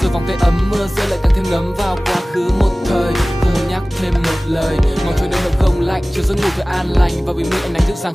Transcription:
0.00 1.75 G1 loud
0.00 2.78 A#3 medium
0.00 2.80 C4 medium
0.00 1.05 C4 loud
0.00 1.05 D4 loud
0.00 0.34 F4 medium
0.00 2.81 F4 medium
0.00 1.05 G4 loud
0.00 kick loud
0.00 closed hi-hat medium
0.06 2.83 A#4 medium
0.38 1.04 G4 medium
0.38 closed hi-hat medium
0.59 kick medium
0.73 cross-stick medium
0.73 snare loud
0.73 closed hi-hat loud
1.09 1.75 A#4 medium
1.09 closed hi-hat medium
1.30 kick medium
1.44 1.60 D4 medium
1.44 1.60 F4 medium
1.44 1.60 A#4 medium
1.44 closed hi-hat loud
1.79 2.07 F1 medium
1.79 2.07 D4 medium
1.79 2.07 F4 medium
1.79 2.07 A#4 loud
1.79 2.81 A#4 loud
1.79 closed hi-hat medium
2.14 cross-stick medium
2.14 snare loud
2.14 closed hi-hat medium
2.49 kick loud
2.49 open hi-hat medium
2.80 2.90 A3 medium
2.80 5.62 C4 medium
2.85 4.57 G1 loud
2.85 5.64 A#3 medium
2.85 3.87 C4 loud
2.85 3.87 D4 loud
2.85 3.16 F4 loud
2.85 5.63 F4 medium
2.85 3.87 G4 loud
2.85 5.65 A#4 medium
2.85 closed hi-hat medium
3.20 3.87 G4 medium
3.20 kick loud
3.20 closed hi-hat medium
3.55 cross-stick medium
3.55 snare loud
3.55 closed hi-hat loud
3.91 4.57 A#4 medium
3.91 snare soft
3.91 closed hi-hat medium
4.12 kick medium
4.26 4.42 D4 medium
4.26 4.42 F4 medium
4.26 4.42 A#4 loud
4.26 closed hi-hat loud
4.60 4.90 F1 medium
4.60 4.90 D4 medium
4.60 4.90 F4 medium
4.60 4.93 A#4 medium
4.60 4.90 A#4 medium
4.60 4.93 D5 medium
4.60 closed hi-hat medium
4.83 kick loud
4.95 5.25 G1 loud
4.95 5.24 C4 loud
4.95 5.24 D4 loud
4.95 5.24 G4 loud
4.95 5.16 F5 medium
4.95 cross-stick medium
4.95 snare loud
4.95 closed hi-hat medium
5.18 5.30 G5 medium
5.18 kick loud
5.31 5.60 G1 medium
5.31 5.64 G5 medium
5.31 closed hi-hat medium
5.53 kick loud
5.62 7.37 D4 medium
5.62 7.39 D#4 medium
5.67 7.44 C2 loud
5.67 7.40 F4 medium
5.67 7.42 A#4 medium
5.67 kick loud
5.67 closed hi-hat medium
6.03 closed hi-hat medium
6.24 kick medium
6.37 cross-stick medium
6.37 snare loud
6.37 closed hi-hat loud
6.73 snare soft
6.73 closed hi-hat medium
6.95 kick medium
7.09 closed hi-hat loud
7.41 7.72 A#1 medium
7.41 8.05 D4 medium
7.41 8.05 D#4 medium
7.41 8.05 F4 medium
7.41 closed hi-hat medium
7.45 7.80 A#4 medium
7.78 7.99 F5 medium
7.78 7.99 A#5 medium
7.78 cross-stick medium
7.78 snare loud
7.78 closed hi-hat medium
8.01 8.05 C5 medium
8.01 8.05 F5 medium

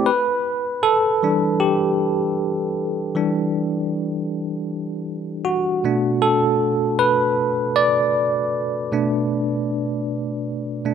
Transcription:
0.06 0.80 B4 medium
0.83 1.63 A4 medium
1.23 2.34 E3 soft
1.23 2.34 G3 soft
1.23 2.35 D4 medium
1.60 2.72 G4 medium
3.15 5.80 E3 soft
3.15 5.81 G3 soft
3.15 5.81 D4 medium
5.45 6.24 F#4 medium
5.84 6.35 B2 medium
5.84 6.36 A3 soft
5.84 6.36 D4 medium
6.22 6.95 A4 medium
6.99 7.72 B4 medium
7.76 8.88 D5 medium
8.92 9.43 B2 medium
8.92 9.43 A3 soft
8.92 9.44 D4 medium
10.85 10.94 B2 soft
10.85 10.94 A3 soft
10.85 10.94 D4 medium

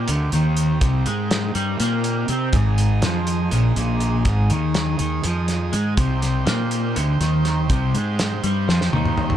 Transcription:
0.00 2.49 C4 soft
0.00 2.49 D#4 medium
0.00 2.49 G4 medium
0.00 2.51 A#4 medium
0.08 0.31 D2 medium
0.08 0.32 D3 medium
0.08 closed hi-hat medium
0.32 0.78 D#2 medium
0.32 0.81 D#3 loud
0.32 closed hi-hat medium
0.57 closed hi-hat medium
0.81 1.05 C2 medium
0.81 1.06 C3 medium
0.81 kick loud
0.81 closed hi-hat loud
1.06 1.53 G#2 medium
1.06 1.55 G#3 medium
1.06 closed hi-hat medium
1.31 snare loud
1.31 closed hi-hat medium
1.55 1.78 G2 medium
1.55 1.79 G3 medium
1.55 closed hi-hat medium
1.80 2.26 A#2 medium
1.80 2.29 A#3 medium
1.80 snare soft
1.80 closed hi-hat loud
2.04 closed hi-hat medium
2.28 2.52 C3 medium
2.28 2.53 C4 medium
2.28 closed hi-hat medium
2.53 2.99 G#1 medium
2.53 3.02 G#2 medium
2.53 5.94 D#3 medium
2.53 5.95 G#3 soft
2.53 5.94 G#4 medium
2.53 5.94 D#5 medium
2.53 kick loud
2.53 closed hi-hat medium
2.78 closed hi-hat medium
3.02 3.49 F2 medium
3.02 3.51 F3 medium
3.02 snare loud
3.02 closed hi-hat medium
3.27 closed hi-hat medium
3.51 3.75 A#1 medium
3.51 3.75 A#2 loud
3.51 closed hi-hat medium
3.76 4.23 A#1 medium
3.76 4.25 A#2 loud
3.76 closed hi-hat medium
4.00 closed hi-hat medium
4.25 4.49 G#1 medium
4.25 4.50 G#2 loud
4.25 kick medium
4.25 closed hi-hat medium
4.50 4.96 D#2 medium
4.50 4.98 D#3 medium
4.50 closed hi-hat medium
4.74 snare medium
4.74 closed hi-hat medium
4.99 5.23 D#2 medium
4.99 5.23 D#3 loud
4.99 closed hi-hat medium
5.24 5.70 F2 medium
5.24 5.73 F3 medium
5.24 closed hi-hat medium
5.48 snare soft
5.48 closed hi-hat medium
5.72 5.97 G#2 medium
5.72 5.97 G#3 medium
5.72 closed hi-hat medium
5.97 6.44 C2 medium
5.97 6.46 C3 medium
5.97 9.36 C4 medium
5.97 9.36 D#4 medium
5.97 9.36 G4 medium
5.97 9.36 C5 medium
5.97 kick loud
5.97 closed hi-hat medium
6.22 snare soft
6.22 closed hi-hat medium
6.46 6.93 A#2 loud
6.46 6.95 A#3 medium
6.46 snare loud
6.46 closed hi-hat medium
6.71 closed hi-hat medium
6.96 7.20 D2 medium
6.96 7.20 D3 medium
6.96 closed hi-hat medium
7.20 7.67 D#2 medium
7.20 7.69 D#3 loud
7.20 snare soft
7.20 closed hi-hat medium
7.45 snare soft
7.45 closed hi-hat medium
7.70 7.93 C2 medium
7.70 7.94 C3 loud
7.70 kick loud
7.70 closed hi-hat medium
7.94 8.40 G#2 medium
7.94 8.43 G#3 medium
7.94 closed hi-hat medium
8.19 snare medium
8.19 closed hi-hat medium
8.44 8.67 G2 medium
8.44 8.68 G3 loud
8.44 closed hi-hat medium
8.68 8.92 F2 medium
8.68 8.92 F3 medium
8.68 snare medium
8.81 snare medium
8.93 9.36 D#2 medium
8.93 9.36 D#3 loud
8.93 high tom medium
9.05 mid tom medium
9.18 mid tom medium
9.30 floor tom medium

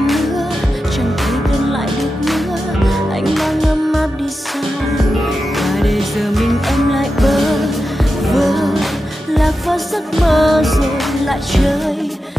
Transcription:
0.00 0.30 D1 medium
0.00 0.31 D2 loud
0.00 0.33 D3 loud
0.00 11.83 D4 medium
0.00 11.83 F#4 medium
0.00 11.83 A4 medium
0.16 closed hi-hat medium
0.33 0.67 D1 medium
0.33 0.61 D2 medium
0.50 snare loud
0.50 closed hi-hat medium
0.84 1.17 F#1 loud
0.84 1.18 F#2 loud
0.84 1.19 F#3 loud
0.84 kick loud
0.84 closed hi-hat medium
1.18 2.71 D1 loud
1.18 2.73 D2 loud
1.18 2.73 D3 loud
1.18 kick loud
1.18 closed hi-hat medium
1.53 closed hi-hat medium
1.87 snare loud
1.87 closed hi-hat loud
2.23 closed hi-hat medium
2.56 closed hi-hat loud
2.74 3.22 G1 loud
2.74 3.25 G2 loud
2.74 3.25 G3 loud
2.74 kick loud
2.91 closed hi-hat medium
3.26 3.59 D1 medium
3.26 3.54 D2 medium
3.26 snare loud
3.26 closed hi-hat medium
3.60 snare soft
3.60 closed hi-hat medium
3.94 kick loud
3.94 closed hi-hat loud
4.28 closed hi-hat medium
4.62 snare loud
4.62 closed hi-hat loud
4.79 5.13 D1 medium
4.79 5.14 D2 medium
4.79 5.14 D3 medium
4.79 kick medium
4.97 closed hi-hat medium
5.14 5.31 A#1 medium
5.14 5.31 A#2 medium
5.14 5.32 A#3 loud
5.14 kick loud
5.31 5.81 D1 medium
5.31 5.82 D2 medium
5.31 5.83 D3 loud
5.31 closed hi-hat medium
5.65 closed hi-hat medium
5.84 6.17 D1 medium
5.84 6.12 D2 medium
6.00 snare loud
6.00 closed hi-hat medium
6.34 6.67 F#1 loud
6.34 6.69 F#2 medium
6.34 6.70 F#3 loud
6.34 kick loud
6.34 snare soft
6.34 closed hi-hat medium
6.69 8.20 D1 loud
6.69 8.23 D2 medium
6.69 8.24 D3 loud
6.69 kick loud
6.69 closed hi-hat medium
7.03 closed hi-hat medium
7.37 snare loud
7.37 closed hi-hat loud
7.72 closed hi-hat medium
8.06 closed hi-hat medium
8.24 8.73 G1 medium
8.24 8.75 G2 medium
8.24 8.75 G3 loud
8.24 kick loud
8.41 closed hi-hat medium
8.75 9.08 D1 medium
8.75 9.03 D2 medium
8.75 snare loud
8.75 closed hi-hat medium
9.11 snare soft
9.11 closed hi-hat medium
9.44 kick loud
9.44 closed hi-hat loud
9.79 closed hi-hat medium
10.12 snare loud
10.12 closed hi-hat medium
10.29 10.62 D1 medium
10.29 10.63 D2 medium
10.29 10.63 D3 medium
10.29 kick loud
10.48 closed hi-hat medium
10.64 10.81 A#1 loud
10.64 10.81 A#2 medium
10.64 10.81 A#3 loud
10.64 kick loud
10.81 11.30 D1 medium
10.81 11.30 D2 medium
10.81 11.32 D3 medium
10.81 closed hi-hat medium
11.16 closed hi-hat medium
11.32 11.66 D1 medium
11.32 11.60 D2 medium
11.49 snare loud
11.49 closed hi-hat loud

